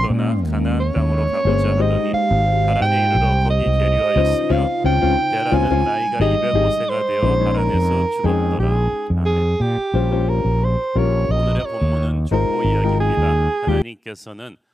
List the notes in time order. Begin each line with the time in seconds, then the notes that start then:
Already playing: G#3 A#3 C#4
0.10 A#2
0.44 D#2
0.80 C#5
0.96 D#2
1.45 G1 A#3 C#4 G#4 C5
1.79 G#1 G#3 D#4 G4 C5 D#5
2.13 F5, muted fretless electric bass stroke
2.31 G#1
2.81 G#2 G5
3.15 C2
3.50 D#5
3.66 C2
4.16 C#2 C#3 F3 C#4 D#4 F4 C5
4.50 C#2 C4 C#4 F4 F5
4.84 C#2 C4 C#4 F4 G5
5.01 C#2 C4 C#4 F4
5.51 C#2 C4 C#4 F4 G#5
5.70 C#2 C4 C#4 F4
5.89 G3 G#3
6.20 G#1 D#4 G4 G#4 D#5
6.53 G#1 D#4 G4 G#4
6.89 C5
7.22 A#1 G#3 C#4 D#4 C5
7.40 G#3 C#4 D#4 C#5
7.57 A#4
7.74 F2
8.23 F2 G#3 C#4 D#4 G#4 G5
8.58 A#1 G#4
8.93 muted fretless electric bass stroke
9.10 F2
9.26 G#4
9.60 A#2 G4
9.78 muted fretless electric bass stroke
9.94 A#1 G3 C#4 F4 C5
10.11 G3 C#4 F4 C5
10.29 A#4
10.45 A#1
10.64 C5
10.95 A#1 G3 C#4 F4 A#4 C#5
11.29 A#1 D#5
11.59 D#5
11.65 C#5
11.81 D#2
12.31 G#1 G#3 D#4 F4 A#4 C5
12.49 muted fretless electric bass stroke
12.64 G#1
12.84 G#3 D#4 F4 G5
13.00 G#4
13.17 D#2
13.67 D#2 G#3 D#4 F4 G4